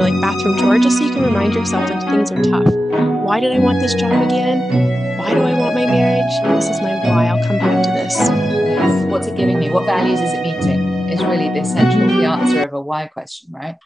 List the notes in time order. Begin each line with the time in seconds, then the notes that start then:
Already playing: B3 B4 D#6
0.00 F#1 F#2 F#4
0.18 B3
0.37 B4
0.57 B3 D#4 D#5
0.77 B4
0.97 D#4
1.17 F#1 F#2 A#3
1.36 C#4
1.56 A#4
1.76 C#4 D#4 F#4 F#5
1.96 C#5
2.07 C#4
2.16 A#4
2.35 B1 B2 G#4
2.56 D#4
2.75 B4
2.89 G#4
2.95 D#3 B3 D#4 F#4 F#5
3.15 D#5
3.34 B4
3.53 F#1 F#2 F#3 B4 G#5
3.74 D#4
3.84 A#4
3.93 B4
4.12 D#3 B3 D#4 F#4 B4 F#5
4.32 D#5
4.52 B4
4.71 B1 B2 C#5 E5
4.91 C#4
5.11 C#5
5.30 E3 G#3 C#4 G#4 G#5
5.50 C#5
5.60 D#5
5.70 G#4
5.88 B1 B2 E5
5.96 F#5
6.03 E5
6.09 C#4
6.28 C#5
6.47 E3 G#3 C#4 G#4 F#5 G#5
6.67 C#5
6.76 G#5
6.86 G#4
7.04 A#1 A#2 D#5 F#5
7.24 C#4
7.34 E5
7.43 C#5
7.62 F#3 A#3 C#4 F#4 C#5 F#5
7.82 C#5
8.01 F#4
8.20 G#1 G#2 B3 E4 G#4 B4 G#5
8.40 B3
8.50 G#4
8.60 B4 E5
8.66 B4
8.79 F#1 F#2 F#3 C#4 E4 F#4 A#4 A#5
9.00 C#4
9.09 F#5
9.19 F#4 E5
9.38 B1 B2 A#4 D#5
9.59 D#4
9.79 D#5
9.99 F#3 B3 D#4 F#4 B4 F#5
10.19 D#5
10.39 F#4
10.59 F#1 F#2 F#3
10.79 D#4
10.99 D#5
11.19 F#3 B3 D#4 F#4 F#5
11.39 D#5
11.59 B2 F#4
11.66 B3
11.70 F#4
11.75 D5
11.79 B1 B2 F#4 F#5
12.08 G4 G5
12.37 B3 D4 F#4 F#5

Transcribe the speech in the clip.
like bathroom drawer, just so you can remind yourself when things are tough. Why did I want this job again? Why do I want my marriage? And this is my why. I'll come back to this. Yes. What's it giving me? What values is it meeting? Is really the essential, mm-hmm. the answer of a why question, right?